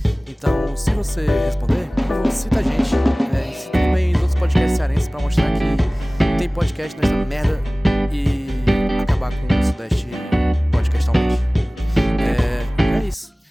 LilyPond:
<<
  \new Staff \with { instrumentName = "Synth stab" } { \time 4/4 \key e \dorian \tempo 4 = 73 r8 <e' g' b' d''>16 r8. <e' g' b' d''>16 r8. <e' g' b' d''>16 r8. <e' g' b' d''>16 <b' d''>16 | r1 | r1 | r1 | }
  \new Staff \with { instrumentName = "Clean electric guitar" } { \time 4/4 \key e \dorian r1 | r8 <fis b d' fis'>16 r8. <fis b d' fis'>16 r8. <e a cis' g'>16 <e a cis' g'>16 r8 <e a cis' g'>16 r16 | r8 <g b d' g'>16 r8. <g b d' g'>16 r8. <g b d' g'>16 <g b d' g'>16 r8 <g b d' g'>16 r16 | r8 <fis b d' fis'>16 r8. <fis b d' fis'>16 r8. <e a cis' g'>16 <e a cis' g'>16 r8 <e a cis' g'>16 r16 | }
  \new Staff \with { instrumentName = "Sub bass" } { \clef bass \time 4/4 \key e \dorian r8 e,,8 fis,,8 g,,8 r16 fis,,16 e,,8 fis,,8 cis,16 r16 | r8 d,8 cis,8 b,,8 r16 a,,16 g,,8 fis,,4 | r8 e,,8 fis,,8 g,,8 r16 fis,,16 e,,8 fis,,8 cis,16 r16 | r8 d,8 cis,8 b,,8 r16 a,,16 g,,8 fis,,4 | }
  \new DrumStaff \with { instrumentName = "Drums" } \drummode { \time 4/4 <hh bd>16 hh16 <hh bd>16 hh16 <hh bd ss>16 hh16 <hho bd>16 hh16 \tuplet 3/2 { <bd sn>8 sn8 sn8 <bd sn>16 sn16 sn16 sn16 sn16 sn16 } | <cymc bd>16 hh16 <hh bd>8 <hh bd ss>16 hh16 <hh bd>16 hh16 <hh bd>16 hh16 <hh bd>8 <hh bd ss>16 hh16 <hh bd>8 | <hh bd>16 hh16 <hh bd>8 <hh bd ss>16 hh16 <hh bd>8 <hh bd>16 hh16 <hh bd>8 <hh bd ss>16 hh16 <hh bd>16 hh16 | <hh bd>16 hh16 <hh bd>16 hh16 <hh bd ss>16 hh16 <hh bd>16 hh16 <hh bd>16 hh16 <hh bd>16 hh16 <hh bd ss>16 hh16 <hh bd>8 | }
>>